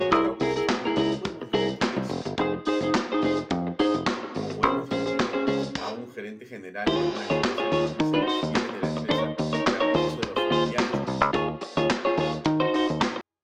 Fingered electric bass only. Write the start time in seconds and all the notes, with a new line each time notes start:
Already playing: A#1
0.12 C2
0.41 C2
0.97 C#2
1.54 C2
1.96 C2
2.09 F1
2.25 G1
2.38 F1
2.81 F1
3.23 F1
3.51 F2
3.94 F1
4.36 G#1
4.63 A#1
4.91 A#1
5.48 C#2
6.87 D#2
7.30 D#2
7.72 D#2
8.00 D#3
8.43 D#2
8.83 D#2
9.11 D#2
9.39 D#2
9.95 D#2
10.51 D#2
10.94 C#2
11.07 C2
11.21 C#2
11.34 D#2
11.77 D#2
12.18 D#2
12.46 D#3
12.90 D#2